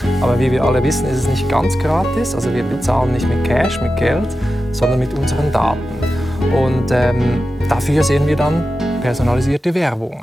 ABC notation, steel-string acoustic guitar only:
X:1
M:4/4
L:1/16
Q:1/4=75
K:F#mix
V:1 name="Steel-string acoustic guitar"
[F,A,CFG]4 [F,A,CFG] [CFG] [A,CFG] [CFG]2 [CFG] [A,CFG]2 [F,A,CFG]2 [A,CFG] [CFG] | [E,G,B,G]4 [E,G,B,DG] [B,DG] [G,B,G]3 [B,DG] [G,B,DG]2 [E,G,B,DG] [B,DG] [G,B,DG] [B,DG] | [F,A,CFG]4 [F,A,CFG] [CFG] [A,CFG] [CFG]2 [CFG] [A,CFG]2 [F,A,CFG] [CFG] [A,CFG] [CFG] |]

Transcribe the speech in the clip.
Aber wie wir alle wissen, ist es nicht ganz gratis. Also wir mhm. bezahlen nicht mit Cash, mit Geld, sondern mit unseren Daten. Und ähm, dafür sehen wir dann personalisierte Werbung.